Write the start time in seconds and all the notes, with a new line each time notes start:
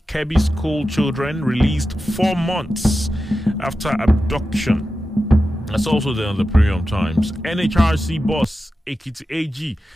0.36 taiko, taiko high
0.84 taiko high
0.98 taiko high
1.47 taiko high
1.61 taiko, taiko high
2.08 taiko high
2.22 taiko high
2.70 taiko high
2.85 taiko, taiko high
3.31 taiko high
3.47 taiko high
3.93 taiko high
4.08 taiko, taiko high
4.54 taiko high
4.70 taiko high
5.17 taiko high
5.31 taiko, taiko high
5.78 taiko high
5.92 taiko high
6.39 taiko high
6.54 taiko, taiko high
7.01 taiko high
7.17 taiko high
7.63 taiko high
7.78 taiko, taiko high
8.25 taiko high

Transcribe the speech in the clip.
Kebbi school children released four months after abduction. That's also there on the Premium Times. NHRC boss, Ekiti AG,